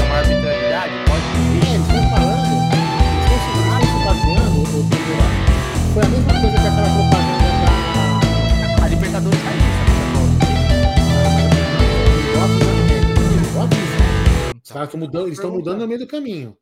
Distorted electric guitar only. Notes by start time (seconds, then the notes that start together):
Already playing: B2 F#3
0.00 B3
0.25 B2 F#3
0.51 B2 F#3 B3
0.79 B2 F#3 B3
1.07 E2 B2 E3
1.35 E2 B2
1.63 E2 B2
1.90 E2 B2
2.17 E2 B2
2.45 E2 B2
2.73 E2 B2 E3
2.99 E2 B2 E3
3.27 A2 E3 A3
3.55 A2 E3
3.83 A2 E3
4.09 A2 E3
4.38 A2 E3
4.65 A2 E3
4.91 A2 E3 A3
5.20 A2 E3 A3
5.48 E2 B2 E3
5.75 E2 B2
6.03 E2 B2
6.30 E2 B2
6.59 E2 B2
6.85 E2 B2
7.12 E2 B2 E3
7.40 E2 B2 E3
7.68 A2 E3 A3
7.95 A2 E3
8.23 A2 E3
8.50 A2 E3
8.77 A2 E3
9.05 A2 E3
9.32 A2 E3 A3
9.60 A2 E3 A3
9.87 E2 B2 E3
10.16 E2 B2
10.42 E2 B2
10.70 E2 B2
10.98 E2 B2
11.26 E2 B2
11.52 E2 B2 E3
11.80 E2 B2 E3
12.06 A2 E3 A3
12.35 A2 E3
12.62 A2 E3
12.88 A2 E3
13.16 A2 E3
13.44 A2 E3
13.71 A2 E3 A3
13.98 A2 E3 A3
14.25 E2 B2 E3